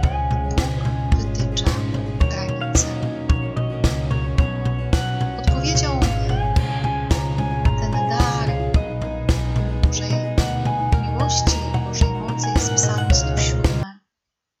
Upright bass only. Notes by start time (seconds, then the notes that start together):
Already playing: C#2
0.58 C#2
1.12 G#1
1.67 G#1
2.21 D#2
2.75 D#2
3.30 A#1
3.84 C#2
4.38 B1
4.93 B1
5.47 C#2
6.02 G#1
6.56 C#2
7.11 C#2
7.65 G#1
8.20 C#2
8.74 B1
9.29 B1
9.83 D#2
10.38 D2
10.93 D#2
11.47 D#2
12.01 A#1
12.56 G#2
13.10 C#2
13.64 C#2